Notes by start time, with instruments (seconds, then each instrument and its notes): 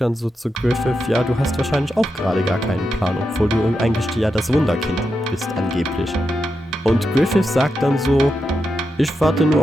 0.56 upright bass A1, high timbale
0.71 grand piano B3 C4 G4, high timbale
0.86 grand piano B3 C4 G4, low timbale
1.00 upright bass D2, high timbale
1.15 grand piano F3 C4 E4, high timbale
1.38 grand piano F3 C4 F4
1.45 upright bass E2, high timbale, low timbale
1.59 grand piano F3 C4 G4, high timbale
1.74 high timbale
2.04 high timbale, low timbale
2.18 upright bass G2, grand piano G#3 B3 D4, high timbale
2.33 grand piano A3 B3 F#4
2.47 grand piano A3 B3 E4, high timbale
2.62 upright bass A2, high timbale, low timbale
2.77 grand piano A3 B3 F#4
2.91 high timbale
3.06 grand piano B3 C4 G4, high timbale
3.21 grand piano B3 C4 D4, low timbale
3.36 upright bass D2, high timbale
3.51 grand piano F3 C4 E4, high timbale
3.73 grand piano F3 C4 G4
3.80 upright bass E2, high timbale, low timbale
3.95 grand piano F3 C4 D4, high timbale
4.09 high timbale
4.38 high timbale, low timbale
4.53 upright bass G2, grand piano G#3 B3 D4, high timbale
4.68 grand piano A3 B3 F#4
4.83 upright bass G2, grand piano A3 B3 F#4, high timbale
4.97 upright bass A2, high timbale, low timbale
5.12 grand piano A3 B3 A4
5.26 high timbale
5.41 grand piano B3 C4 G4, high timbale
5.56 grand piano B3 C4 E4, low timbale
5.71 upright bass D2, high timbale
5.85 grand piano F3 C4 E4, high timbale
6.07 grand piano F3 C4 F4
6.14 upright bass E2, high timbale, low timbale
6.29 grand piano F3 C4 F4, high timbale
6.44 high timbale
6.73 high timbale, low timbale
6.88 upright bass G2, grand piano G#3 B3 D4, high timbale
7.03 grand piano A3 B3 F#4
7.17 upright bass G2, grand piano A3 B3 F#4 G5, high timbale
7.31 upright bass A2, grand piano B4, high timbale, low timbale
7.47 grand piano A3 B3 F#4
7.61 high timbale
7.75 grand piano B3 C4 G4, high timbale
7.91 grand piano B3 C4 A4, low timbale
8.05 upright bass D2, high timbale
8.20 grand piano F3 C4 E4, high timbale
8.42 grand piano F3 C4 E4
8.49 upright bass E2, high timbale, low timbale
8.64 grand piano F3 C4 F4, high timbale
8.79 high timbale
9.08 high timbale, low timbale
9.23 upright bass G2, grand piano G#3 B3 D4, high timbale
9.37 grand piano A3 B3 F#4, high timbale
9.52 upright bass G2, grand piano A3 B3 E4, high timbale